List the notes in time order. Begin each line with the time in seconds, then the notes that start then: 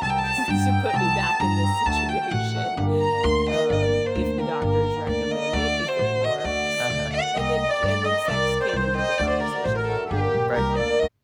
0.01 C2 C4 D#4 G4 A5
0.10 G5
0.15 A5
0.22 G5
0.29 A5
0.36 C4 D#4 F#4
0.48 G2 G5
0.69 C4 D#4 G4 G5
0.88 A#5
0.93 C2 C4 D#4 F#4 A5
1.28 C4 D#4 G4
1.40 G2 A#5
1.63 C4 D#4 G4
1.85 D2 A3 D4 F#4 A5
2.09 G5
2.21 A3 D4 F#4
2.31 A1 F#5
2.55 A3 D4 F#4
2.77 G1 A#3 D4 G4
2.99 A#5
3.12 A#3 D4 G4
3.24 D2 C6
3.47 A#3 D4 G4 D#5
3.70 G1 A#3 D4 G4 D5
4.03 A#3 D4 A#4 C5
4.15 D2
4.38 A#3 D4 G4 A#4
4.60 G1 A#3 D4 G4
4.64 A#4
4.96 A#3 D4 G4
5.07 D2 D5
5.30 A#3 D4 A#4 D#5
5.52 D2 A3 D4 F#4 D5
5.86 A3 D4 F#4 C5
5.99 A1
6.21 A3 D4 F#4 D#5
6.39 D#5
6.43 D2 A3 D4 F#4 D5
6.77 A3 D4 A4
6.90 D2
7.13 A3 D4 F#4 F#5
7.34 C2 C4 D#4 G4 D#5
7.68 C4 D#4 G4 D5
7.83 G2
8.03 C4 D#4 A4 D#5
8.26 C2 C4 D#4 A#4 D5
8.60 C4 D#4 G4 C5
8.69 D5
8.73 C2 C5
8.95 C4 D#4 G4 D#5
9.18 D2 A3 D4 F#4 D5
9.30 C5
9.40 A#4
9.54 A3 D4 F#4
9.64 A1 C5
9.75 A#4
9.87 A3 D4 F#4 A4
10.04 A4
10.10 G1 A#3 D4 G4
10.34 A#1
10.44 A#3 D4 G4
10.55 C2 A#4
10.71 D#5
10.77 D2 A#3 D4 A4 D5
10.99 D2 A3 D4 F#4 D#5